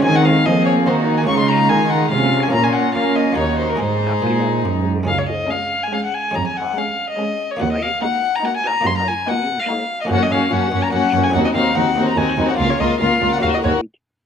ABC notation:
X:1
M:3/4
L:1/16
Q:1/4=144
K:Db
V:1 name="Violin"
a g f2 e2 d2 c3 a | d' c' b2 a2 g2 f3 a | b a g2 f2 e2 d2 c B | c8 z4 |
f d e2 f3 a f g a2 | b a g2 f3 e4 d | g e f2 g3 b g a b2 | c' b a2 g3 f4 e |
[K:Bbm] g e f2 g3 b g3 a | g e f2 g3 b a3 g | f d e2 f3 g f e d2 |]
V:2 name="Violin section"
E4 A4 G4 | F8 F4 | F4 F4 G4 | A8- A2 z2 |
z4 A4 A4 | z4 A4 A4 | z4 G4 G4 | z4 G4 G4 |
[K:Bbm] G2 G2 G2 G2 G2 G2 | G2 G2 G2 G2 G2 G2 | B2 B2 B2 B2 B2 B2 |]
V:3 name="Violin section"
C4 C4 E4 | E8 D4 | D4 D4 E4 | E8- E2 z2 |
z4 D4 D4 | z4 D4 D4 | z4 E4 E4 | z4 E4 E4 |
[K:Bbm] D2 D2 D2 D2 D2 D2 | E2 E2 E2 E2 E2 E2 | F2 F2 F2 F2 G2 G2 |]
V:4 name="Viola section"
A,4 B,8 | A,8 A,4 | B,4 B,4 B,4 | A,8- A,2 z2 |
z4 A,4 A,4 | z4 A,4 A,4 | z4 B,4 B,4 | z4 B,4 B,4 |
[K:Bbm] B,2 B,2 B,2 B,2 B,2 B,2 | C2 C2 C2 C2 C2 C2 | B,2 B,2 B,2 B,2 B,2 B,2 |]
V:5 name="Harpsichord"
[A,CG]12 | [A,DF]12 | [B,DF]8 [B,EG]4 | [A,EA]12 |
[A,DA]12 | [A,DA]12 | [B,EG]12 | [B,EG]12 |
[K:Bbm] [B,DG]12 | [CEG]12 | [B,FB]8 [B,GB]4 |]
V:6 name="Harpsichord" clef=bass
E,4 F,4 E,4 | D,4 E,4 C,4 | B,,4 B,4 E,,4 | A,,4 B,,4 G,,4 |
D,,4 z8 | F,,4 z8 | E,,4 z8 | G,,4 z8 |
[K:Bbm] G,,2 G,,2 G,,2 G,,2 G,,2 G,,2 | E,,2 E,,2 E,,2 E,,2 E,,2 E,,2 | D,,2 D,,2 D,,2 D,,2 E,,2 E,,2 |]
V:7 name="Cello section" clef=bass
E,4 F,4 E,4 | D,4 E,4 C,4 | B,,4 B,4 E,,4 | A,,4 B,,4 G,,4 |
D,,4 z8 | F,,4 z8 | E,,4 z8 | G,,4 z8 |
[K:Bbm] G,,2 G,,2 G,,2 G,,2 G,,2 G,,2 | E,,2 E,,2 E,,2 E,,2 E,,2 E,,2 | D,,2 D,,2 D,,2 D,,2 E,,2 E,,2 |]